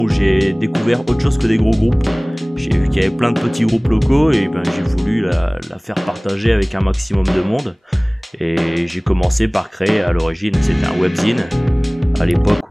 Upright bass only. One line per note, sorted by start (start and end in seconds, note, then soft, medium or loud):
0.10 0.37 C#2 loud
1.08 1.35 B1 medium
1.73 2.00 G#1 medium
2.56 2.69 B1 medium
2.71 2.98 C#2 loud
3.69 4.02 B1 medium
4.02 4.29 C#2 loud
10.54 10.81 C#2 loud
11.51 11.79 B1 medium
12.16 12.44 G#1 medium